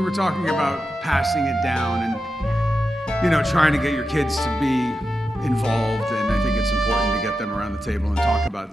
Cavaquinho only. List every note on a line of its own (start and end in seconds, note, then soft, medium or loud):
0.48 0.69 A#4 medium
0.48 0.69 C5 medium
0.48 0.69 E5 medium
0.48 0.69 G5 medium
1.76 1.98 A4 medium
1.76 1.98 C5 medium
1.76 1.98 F5 medium
1.76 1.98 G5 medium
3.07 3.29 A4 medium
3.07 3.29 C#5 medium
3.07 3.29 E5 medium
3.07 3.30 G5 medium
4.37 4.58 D4 medium
4.37 4.58 A4 medium
4.37 4.58 D5 medium
4.37 4.58 E5 medium
5.64 5.85 D4 medium
5.64 5.85 A4 medium
5.64 5.86 D5 medium
5.64 5.85 E5 medium
6.90 7.11 G4 medium
6.90 7.12 A#4 medium
6.90 7.12 D5 medium
6.90 7.12 F5 medium
8.16 8.37 G4 medium
8.16 8.37 A#4 medium
8.16 8.37 D5 medium
8.16 8.37 F5 medium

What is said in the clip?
were talking about passing it down and, yeah. you know, trying to get your kids to be involved. And I think it's important to get them around the table and talk about